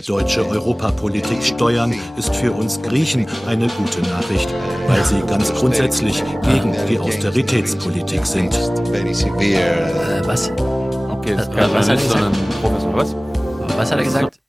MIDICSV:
0, 0, Header, 1, 5, 480
1, 0, Start_track
1, 0, Key_signature, -1, "major"
1, 0, Tempo, 692042
1, 140, Time_signature, 6, 3, 24, 8
1, 9914, End_track
2, 0, Start_track
2, 0, Title_t, "Tonewheel organ"
2, 0, Program_c, 0, 16
2, 2248, Note_on_c, 0, 69, 53
2, 2300, Note_off_c, 0, 69, 0
2, 2302, Note_on_c, 0, 67, 68
2, 2536, Note_on_c, 0, 69, 68
2, 2551, Note_off_c, 0, 67, 0
2, 2788, Note_off_c, 0, 69, 0
2, 2794, Note_on_c, 0, 70, 73
2, 3010, Note_on_c, 0, 57, 46
2, 3017, Note_on_c, 0, 60, 40
2, 3023, Note_on_c, 0, 65, 62
2, 3025, Note_on_c, 0, 72, 87
2, 3027, Note_on_c, 0, 69, 61
2, 3037, Note_off_c, 0, 70, 0
2, 3477, Note_off_c, 0, 72, 0
2, 3498, Note_off_c, 0, 69, 0
2, 3504, Note_off_c, 0, 60, 0
2, 3506, Note_on_c, 0, 69, 79
2, 3510, Note_on_c, 0, 54, 56
2, 3512, Note_on_c, 0, 60, 57
2, 3710, Note_off_c, 0, 57, 0
2, 3717, Note_off_c, 0, 65, 0
2, 3732, Note_off_c, 0, 60, 0
2, 3732, Note_on_c, 0, 50, 43
2, 3740, Note_on_c, 0, 60, 36
2, 3743, Note_on_c, 0, 64, 45
2, 4200, Note_off_c, 0, 54, 0
2, 4221, Note_off_c, 0, 69, 0
2, 4229, Note_on_c, 0, 62, 59
2, 4229, Note_on_c, 0, 69, 61
2, 4235, Note_on_c, 0, 70, 87
2, 4431, Note_off_c, 0, 50, 0
2, 4435, Note_off_c, 0, 60, 0
2, 4436, Note_off_c, 0, 64, 0
2, 4458, Note_on_c, 0, 55, 47
2, 4464, Note_off_c, 0, 62, 0
2, 4467, Note_on_c, 0, 58, 44
2, 4473, Note_on_c, 0, 62, 47
2, 4655, Note_on_c, 0, 66, 46
2, 4674, Note_off_c, 0, 70, 0
2, 4704, Note_off_c, 0, 66, 0
2, 4718, Note_on_c, 0, 67, 63
2, 4780, Note_off_c, 0, 55, 0
2, 4785, Note_off_c, 0, 58, 0
2, 4788, Note_off_c, 0, 62, 0
2, 4919, Note_off_c, 0, 69, 0
2, 4950, Note_on_c, 0, 69, 66
2, 4958, Note_off_c, 0, 67, 0
2, 5192, Note_on_c, 0, 62, 48
2, 5194, Note_off_c, 0, 69, 0
2, 5198, Note_on_c, 0, 58, 53
2, 5198, Note_on_c, 0, 67, 71
2, 5643, Note_off_c, 0, 67, 0
2, 5685, Note_on_c, 0, 64, 64
2, 5880, Note_off_c, 0, 62, 0
2, 5883, Note_off_c, 0, 58, 0
2, 5917, Note_on_c, 0, 70, 40
2, 5921, Note_off_c, 0, 64, 0
2, 5921, Note_on_c, 0, 53, 46
2, 5921, Note_on_c, 0, 62, 56
2, 5932, Note_on_c, 0, 65, 72
2, 6385, Note_off_c, 0, 62, 0
2, 6390, Note_off_c, 0, 65, 0
2, 6393, Note_on_c, 0, 62, 48
2, 6399, Note_on_c, 0, 65, 55
2, 6400, Note_on_c, 0, 71, 84
2, 6602, Note_off_c, 0, 70, 0
2, 6603, Note_off_c, 0, 53, 0
2, 6621, Note_on_c, 0, 53, 39
2, 6627, Note_on_c, 0, 57, 39
2, 6631, Note_on_c, 0, 59, 42
2, 6633, Note_on_c, 0, 76, 49
2, 7079, Note_off_c, 0, 62, 0
2, 7082, Note_off_c, 0, 65, 0
2, 7110, Note_on_c, 0, 69, 70
2, 7132, Note_off_c, 0, 71, 0
2, 7313, Note_off_c, 0, 53, 0
2, 7316, Note_off_c, 0, 57, 0
2, 7318, Note_off_c, 0, 59, 0
2, 7319, Note_off_c, 0, 76, 0
2, 7348, Note_on_c, 0, 55, 42
2, 7348, Note_on_c, 0, 64, 50
2, 7350, Note_on_c, 0, 60, 46
2, 7353, Note_off_c, 0, 69, 0
2, 7357, Note_on_c, 0, 67, 63
2, 7664, Note_off_c, 0, 55, 0
2, 7665, Note_off_c, 0, 60, 0
2, 8060, Note_on_c, 0, 55, 41
2, 8060, Note_on_c, 0, 58, 40
2, 8073, Note_on_c, 0, 61, 42
2, 8280, Note_off_c, 0, 64, 0
2, 8281, Note_off_c, 0, 67, 0
2, 8379, Note_off_c, 0, 55, 0
2, 8379, Note_off_c, 0, 58, 0
2, 8386, Note_off_c, 0, 61, 0
2, 8534, Note_on_c, 0, 62, 48
2, 8539, Note_on_c, 0, 65, 69
2, 8541, Note_on_c, 0, 69, 47
2, 8776, Note_off_c, 0, 62, 0
2, 8777, Note_on_c, 0, 53, 44
2, 8780, Note_on_c, 0, 57, 37
2, 8785, Note_on_c, 0, 62, 50
2, 9097, Note_off_c, 0, 53, 0
2, 9099, Note_off_c, 0, 57, 0
2, 9101, Note_off_c, 0, 62, 0
2, 9232, Note_off_c, 0, 69, 0
2, 9257, Note_off_c, 0, 65, 0
2, 9265, Note_on_c, 0, 60, 57
2, 9265, Note_on_c, 0, 65, 50
2, 9276, Note_on_c, 0, 67, 73
2, 9501, Note_on_c, 0, 51, 41
2, 9501, Note_on_c, 0, 55, 41
2, 9503, Note_on_c, 0, 57, 38
2, 9508, Note_on_c, 0, 74, 46
2, 9719, Note_off_c, 0, 67, 0
2, 9741, Note_on_c, 0, 69, 50
2, 9742, Note_on_c, 0, 63, 48
2, 9745, Note_on_c, 0, 72, 80
2, 9914, Note_off_c, 0, 51, 0
2, 9914, Note_off_c, 0, 55, 0
2, 9914, Note_off_c, 0, 57, 0
2, 9914, Note_off_c, 0, 60, 0
2, 9914, Note_off_c, 0, 63, 0
2, 9914, Note_off_c, 0, 65, 0
2, 9914, Note_off_c, 0, 69, 0
2, 9914, Note_off_c, 0, 72, 0
2, 9914, Note_off_c, 0, 74, 0
2, 9914, End_track
3, 0, Start_track
3, 0, Title_t, "Grand piano"
3, 0, Program_c, 1, 0
3, 120, Note_on_c, 1, 57, 49
3, 128, Note_on_c, 1, 60, 44
3, 133, Note_on_c, 1, 41, 47
3, 135, Note_on_c, 1, 29, 51
3, 139, Note_on_c, 1, 65, 42
3, 143, Note_on_c, 1, 72, 49
3, 277, Control_c, 1, 64, 127
3, 830, Note_off_c, 1, 41, 0
3, 831, Note_off_c, 1, 29, 0
3, 833, Note_off_c, 1, 57, 0
3, 844, Note_on_c, 1, 57, 51
3, 853, Note_off_c, 1, 72, 0
3, 853, Note_on_c, 1, 38, 52
3, 855, Note_on_c, 1, 50, 47
3, 855, Note_on_c, 1, 62, 51
3, 856, Note_off_c, 1, 60, 0
3, 861, Note_off_c, 1, 65, 0
3, 861, Note_on_c, 1, 64, 39
3, 864, Note_on_c, 1, 72, 52
3, 870, Control_c, 1, 64, 0
3, 900, Note_on_c, 1, 66, 46
3, 907, Note_off_c, 1, 64, 0
3, 1007, Control_c, 1, 64, 127
3, 1551, Note_off_c, 1, 38, 0
3, 1552, Note_off_c, 1, 50, 0
3, 1552, Note_on_c, 1, 58, 51
3, 1554, Note_off_c, 1, 62, 0
3, 1564, Note_on_c, 1, 62, 46
3, 1571, Note_on_c, 1, 31, 50
3, 1571, Note_on_c, 1, 43, 57
3, 1574, Note_off_c, 1, 57, 0
3, 1577, Note_on_c, 1, 67, 48
3, 1584, Note_off_c, 1, 72, 0
3, 1591, Control_c, 1, 64, 0
3, 1591, Note_on_c, 1, 74, 56
3, 1602, Note_off_c, 1, 66, 0
3, 1719, Control_c, 1, 64, 127
3, 2981, Note_off_c, 1, 58, 0
3, 2987, Note_off_c, 1, 62, 0
3, 2991, Note_off_c, 1, 31, 0
3, 2991, Note_off_c, 1, 43, 0
3, 2994, Note_off_c, 1, 67, 0
3, 3001, Note_off_c, 1, 74, 0
3, 3015, Note_on_c, 1, 57, 48
3, 3015, Note_on_c, 1, 60, 38
3, 3024, Note_on_c, 1, 65, 48
3, 3028, Note_on_c, 1, 72, 54
3, 3035, Control_c, 1, 64, 0
3, 3161, Control_c, 1, 64, 127
3, 3728, Note_off_c, 1, 57, 0
3, 3738, Note_on_c, 1, 57, 50
3, 3740, Note_off_c, 1, 60, 0
3, 3744, Note_off_c, 1, 65, 0
3, 3744, Note_on_c, 1, 62, 41
3, 3746, Note_off_c, 1, 72, 0
3, 3747, Note_on_c, 1, 50, 44
3, 3753, Note_on_c, 1, 66, 42
3, 3755, Control_c, 1, 64, 0
3, 3757, Note_on_c, 1, 72, 49
3, 3871, Control_c, 1, 64, 127
3, 4437, Note_on_c, 1, 58, 46
3, 4438, Note_off_c, 1, 50, 0
3, 4442, Note_off_c, 1, 62, 0
3, 4452, Note_on_c, 1, 62, 45
3, 4453, Note_on_c, 1, 43, 50
3, 4461, Note_off_c, 1, 57, 0
3, 4461, Note_on_c, 1, 67, 40
3, 4469, Note_off_c, 1, 66, 0
3, 4471, Note_off_c, 1, 72, 0
3, 4474, Control_c, 1, 64, 0
3, 4478, Note_on_c, 1, 74, 52
3, 4608, Control_c, 1, 64, 127
3, 5151, Note_off_c, 1, 43, 0
3, 5862, Note_off_c, 1, 58, 0
3, 5870, Note_off_c, 1, 62, 0
3, 5874, Note_off_c, 1, 67, 0
3, 5883, Note_off_c, 1, 74, 0
3, 5906, Note_on_c, 1, 58, 44
3, 5911, Control_c, 1, 64, 0
3, 5911, Note_on_c, 1, 62, 45
3, 5916, Note_on_c, 1, 65, 46
3, 5917, Note_on_c, 1, 46, 48
3, 5920, Note_on_c, 1, 74, 52
3, 6054, Control_c, 1, 64, 127
3, 6601, Note_off_c, 1, 46, 0
3, 6618, Note_off_c, 1, 65, 0
3, 6621, Note_on_c, 1, 57, 43
3, 6624, Note_off_c, 1, 58, 0
3, 6626, Note_off_c, 1, 62, 0
3, 6628, Note_on_c, 1, 65, 51
3, 6630, Control_c, 1, 64, 0
3, 6631, Note_off_c, 1, 74, 0
3, 6633, Note_on_c, 1, 69, 44
3, 6634, Note_on_c, 1, 43, 49
3, 6642, Note_on_c, 1, 76, 53
3, 6666, Note_on_c, 1, 59, 52
3, 6667, Note_off_c, 1, 57, 0
3, 6733, Control_c, 1, 64, 127
3, 7320, Note_off_c, 1, 43, 0
3, 7330, Note_on_c, 1, 60, 53
3, 7340, Note_on_c, 1, 48, 51
3, 7343, Note_on_c, 1, 64, 47
3, 7344, Note_off_c, 1, 65, 0
3, 7347, Note_off_c, 1, 69, 0
3, 7347, Note_on_c, 1, 67, 44
3, 7350, Note_on_c, 1, 74, 43
3, 7351, Note_off_c, 1, 76, 0
3, 7351, Control_c, 1, 64, 0
3, 7363, Note_off_c, 1, 59, 0
3, 7391, Note_off_c, 1, 74, 0
3, 7401, Note_on_c, 1, 76, 54
3, 7462, Control_c, 1, 64, 127
3, 8032, Note_off_c, 1, 48, 0
3, 8036, Note_off_c, 1, 67, 0
3, 8046, Note_on_c, 1, 58, 54
3, 8046, Note_on_c, 1, 67, 55
3, 8050, Note_on_c, 1, 45, 58
3, 8054, Note_on_c, 1, 69, 56
3, 8055, Note_off_c, 1, 60, 0
3, 8061, Note_off_c, 1, 64, 0
3, 8062, Note_on_c, 1, 73, 66
3, 8071, Control_c, 1, 64, 0
3, 8090, Note_off_c, 1, 76, 0
3, 8195, Control_c, 1, 64, 127
3, 8747, Note_off_c, 1, 45, 0
3, 8770, Note_on_c, 1, 57, 48
3, 8773, Note_off_c, 1, 58, 0
3, 8773, Note_off_c, 1, 67, 0
3, 8774, Note_on_c, 1, 62, 47
3, 8777, Note_off_c, 1, 69, 0
3, 8780, Note_off_c, 1, 73, 0
3, 8781, Note_on_c, 1, 50, 47
3, 8782, Note_on_c, 1, 65, 43
3, 8788, Control_c, 1, 64, 0
3, 8794, Note_on_c, 1, 74, 52
3, 8909, Control_c, 1, 64, 127
3, 9470, Note_off_c, 1, 57, 0
3, 9472, Note_off_c, 1, 50, 0
3, 9480, Note_on_c, 1, 57, 45
3, 9487, Note_on_c, 1, 63, 40
3, 9490, Note_off_c, 1, 74, 0
3, 9494, Note_on_c, 1, 67, 45
3, 9496, Note_off_c, 1, 62, 0
3, 9501, Note_off_c, 1, 65, 0
3, 9501, Note_on_c, 1, 74, 57
3, 9507, Control_c, 1, 64, 0
3, 9628, Control_c, 1, 64, 127
3, 9914, Note_off_c, 1, 57, 0
3, 9914, Note_off_c, 1, 63, 0
3, 9914, Note_off_c, 1, 67, 0
3, 9914, Note_off_c, 1, 74, 0
3, 9914, End_track
4, 0, Start_track
4, 0, Title_t, "Slap bass"
4, 0, Program_c, 2, 36
4, 3024, Note_on_c, 2, 29, 72
4, 3717, Note_off_c, 2, 29, 0
4, 3736, Note_on_c, 2, 38, 68
4, 4193, Note_off_c, 2, 38, 0
4, 4218, Note_on_c, 2, 30, 62
4, 4442, Note_off_c, 2, 30, 0
4, 4464, Note_on_c, 2, 31, 72
4, 5636, Note_off_c, 2, 31, 0
4, 5667, Note_on_c, 2, 33, 63
4, 5886, Note_off_c, 2, 33, 0
4, 5904, Note_on_c, 2, 34, 70
4, 6595, Note_off_c, 2, 34, 0
4, 6623, Note_on_c, 2, 31, 75
4, 7075, Note_off_c, 2, 31, 0
4, 7103, Note_on_c, 2, 35, 63
4, 7323, Note_off_c, 2, 35, 0
4, 7338, Note_on_c, 2, 36, 81
4, 8031, Note_off_c, 2, 36, 0
4, 8059, Note_on_c, 2, 33, 58
4, 8512, Note_off_c, 2, 33, 0
4, 8532, Note_on_c, 2, 37, 68
4, 8757, Note_off_c, 2, 37, 0
4, 8779, Note_on_c, 2, 38, 74
4, 9471, Note_off_c, 2, 38, 0
4, 9498, Note_on_c, 2, 41, 80
4, 9914, Note_off_c, 2, 41, 0
4, 9914, End_track
5, 0, Start_track
5, 0, Title_t, "Drums"
5, 135, Note_on_c, 9, 42, 49
5, 136, Note_on_c, 9, 36, 64
5, 204, Note_off_c, 9, 42, 0
5, 205, Note_off_c, 9, 36, 0
5, 370, Note_on_c, 9, 42, 39
5, 439, Note_off_c, 9, 42, 0
5, 614, Note_on_c, 9, 42, 36
5, 617, Note_on_c, 9, 36, 71
5, 684, Note_off_c, 9, 42, 0
5, 686, Note_off_c, 9, 36, 0
5, 856, Note_on_c, 9, 42, 59
5, 866, Note_on_c, 9, 37, 85
5, 926, Note_off_c, 9, 42, 0
5, 935, Note_off_c, 9, 37, 0
5, 1098, Note_on_c, 9, 42, 34
5, 1167, Note_off_c, 9, 42, 0
5, 1335, Note_on_c, 9, 42, 42
5, 1404, Note_off_c, 9, 42, 0
5, 1573, Note_on_c, 9, 42, 59
5, 1576, Note_on_c, 9, 36, 74
5, 1643, Note_off_c, 9, 42, 0
5, 1645, Note_off_c, 9, 36, 0
5, 1814, Note_on_c, 9, 42, 39
5, 1883, Note_off_c, 9, 42, 0
5, 2052, Note_on_c, 9, 42, 40
5, 2122, Note_off_c, 9, 42, 0
5, 2308, Note_on_c, 9, 38, 38
5, 2377, Note_off_c, 9, 38, 0
5, 2549, Note_on_c, 9, 38, 51
5, 2618, Note_off_c, 9, 38, 0
5, 2671, Note_on_c, 9, 38, 48
5, 2740, Note_off_c, 9, 38, 0
5, 2792, Note_on_c, 9, 38, 62
5, 2861, Note_off_c, 9, 38, 0
5, 2915, Note_on_c, 9, 38, 61
5, 2984, Note_off_c, 9, 38, 0
5, 3023, Note_on_c, 9, 36, 72
5, 3026, Note_on_c, 9, 49, 58
5, 3092, Note_off_c, 9, 36, 0
5, 3095, Note_off_c, 9, 49, 0
5, 3260, Note_on_c, 9, 42, 35
5, 3330, Note_off_c, 9, 42, 0
5, 3503, Note_on_c, 9, 36, 78
5, 3503, Note_on_c, 9, 42, 46
5, 3572, Note_off_c, 9, 36, 0
5, 3572, Note_off_c, 9, 42, 0
5, 3745, Note_on_c, 9, 42, 61
5, 3754, Note_on_c, 9, 37, 92
5, 3814, Note_off_c, 9, 42, 0
5, 3824, Note_off_c, 9, 37, 0
5, 3987, Note_on_c, 9, 42, 37
5, 4057, Note_off_c, 9, 42, 0
5, 4225, Note_on_c, 9, 42, 42
5, 4294, Note_off_c, 9, 42, 0
5, 4464, Note_on_c, 9, 36, 70
5, 4465, Note_on_c, 9, 42, 60
5, 4533, Note_off_c, 9, 36, 0
5, 4534, Note_off_c, 9, 42, 0
5, 4705, Note_on_c, 9, 42, 41
5, 4774, Note_off_c, 9, 42, 0
5, 4946, Note_on_c, 9, 42, 41
5, 5015, Note_off_c, 9, 42, 0
5, 5184, Note_on_c, 9, 42, 61
5, 5193, Note_on_c, 9, 37, 87
5, 5253, Note_off_c, 9, 42, 0
5, 5263, Note_off_c, 9, 37, 0
5, 5426, Note_on_c, 9, 42, 37
5, 5496, Note_off_c, 9, 42, 0
5, 5667, Note_on_c, 9, 36, 63
5, 5668, Note_on_c, 9, 42, 42
5, 5737, Note_off_c, 9, 36, 0
5, 5737, Note_off_c, 9, 42, 0
5, 5904, Note_on_c, 9, 36, 76
5, 5904, Note_on_c, 9, 42, 65
5, 5974, Note_off_c, 9, 36, 0
5, 5974, Note_off_c, 9, 42, 0
5, 6141, Note_on_c, 9, 42, 42
5, 6210, Note_off_c, 9, 42, 0
5, 6383, Note_on_c, 9, 42, 43
5, 6385, Note_on_c, 9, 36, 79
5, 6453, Note_off_c, 9, 42, 0
5, 6454, Note_off_c, 9, 36, 0
5, 6623, Note_on_c, 9, 42, 65
5, 6632, Note_on_c, 9, 37, 91
5, 6692, Note_off_c, 9, 42, 0
5, 6702, Note_off_c, 9, 37, 0
5, 6861, Note_on_c, 9, 42, 37
5, 6930, Note_off_c, 9, 42, 0
5, 7098, Note_on_c, 9, 42, 40
5, 7168, Note_off_c, 9, 42, 0
5, 7337, Note_on_c, 9, 42, 61
5, 7340, Note_on_c, 9, 36, 69
5, 7406, Note_off_c, 9, 42, 0
5, 7409, Note_off_c, 9, 36, 0
5, 7574, Note_on_c, 9, 42, 36
5, 7643, Note_off_c, 9, 42, 0
5, 7816, Note_on_c, 9, 42, 41
5, 7885, Note_off_c, 9, 42, 0
5, 8064, Note_on_c, 9, 38, 45
5, 8134, Note_off_c, 9, 38, 0
5, 8305, Note_on_c, 9, 38, 58
5, 8375, Note_off_c, 9, 38, 0
5, 8428, Note_on_c, 9, 38, 47
5, 8497, Note_off_c, 9, 38, 0
5, 8547, Note_on_c, 9, 38, 69
5, 8616, Note_off_c, 9, 38, 0
5, 8667, Note_on_c, 9, 38, 61
5, 8736, Note_off_c, 9, 38, 0
5, 8778, Note_on_c, 9, 36, 66
5, 8778, Note_on_c, 9, 42, 62
5, 8847, Note_off_c, 9, 36, 0
5, 8848, Note_off_c, 9, 42, 0
5, 9012, Note_on_c, 9, 42, 39
5, 9081, Note_off_c, 9, 42, 0
5, 9255, Note_on_c, 9, 42, 45
5, 9257, Note_on_c, 9, 36, 79
5, 9324, Note_off_c, 9, 42, 0
5, 9327, Note_off_c, 9, 36, 0
5, 9492, Note_on_c, 9, 42, 57
5, 9502, Note_on_c, 9, 37, 82
5, 9562, Note_off_c, 9, 42, 0
5, 9571, Note_off_c, 9, 37, 0
5, 9739, Note_on_c, 9, 42, 37
5, 9808, Note_off_c, 9, 42, 0
5, 9914, End_track
0, 0, End_of_file